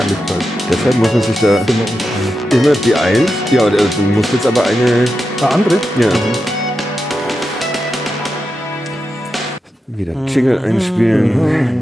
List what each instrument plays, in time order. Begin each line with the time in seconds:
Already playing: wobble bass F#1, string section E3 G#3 A3 F#4, ambient pad F#4 B4 E5 G#5
0.09 closed hi-hat
0.28 closed hi-hat
0.40 wobble bass F#1, snare
0.60 closed hi-hat
0.72 snare, closed hi-hat
0.92 closed hi-hat
1.04 tine electric piano E4 G#4 A4 C#5, lead electric guitar C#5, closed hi-hat
1.23 closed hi-hat
1.36 lead electric guitar F#5, closed hi-hat
1.68 snare
1.87 closed hi-hat
1.99 wobble bass B1, string section D#3 B3 F#4, snare, closed hi-hat
2.38 ambient pad B4
2.51 tine electric piano D#4 F#4 A4 C#5, lead electric guitar D#5, closed hi-hat
2.64 closed hi-hat
2.74 closed hi-hat
2.83 closed hi-hat
2.85 closed hi-hat
2.90 ambient pad D#5
2.96 wobble bass B1, lead electric guitar C#5, snare
3.15 lead electric guitar C#5, ambient pad A5, closed hi-hat
3.27 lead electric guitar F#5, snare, closed hi-hat
3.47 lead electric guitar F#5, closed hi-hat
3.60 closed hi-hat
3.79 snare, closed hi-hat
3.92 closed hi-hat
4.24 snare
4.43 closed hi-hat
4.55 wobble bass G#1, string section D3 G#3, closed hi-hat
4.65 snare
4.87 snare
5.06 closed hi-hat
5.19 snare, closed hi-hat
5.38 ambient pad G#5, closed hi-hat
5.48 wobble bass G#1, ambient pad D5, snare
5.70 closed hi-hat
5.83 snare, closed hi-hat
6.02 closed hi-hat
6.11 tine electric piano D4 F#4 B4, lead electric guitar C#5, closed hi-hat
6.15 tine electric piano G#4, snare, closed hi-hat
6.22 closed hi-hat
6.34 closed hi-hat
6.47 lead electric guitar F#5, snare, closed hi-hat
6.79 snare
6.98 closed hi-hat
7.10 wobble bass E1, tine electric piano D4 F#4 G#4 B4, string section E4, ambient pad E4, snare, closed hi-hat
7.30 snare
7.42 snare
7.61 lead electric guitar E5, closed hi-hat
7.74 lead electric guitar E5, snare, closed hi-hat
7.93 snare, closed hi-hat
8.06 wobble bass D2, snare
8.25 snare, closed hi-hat
9.34 snare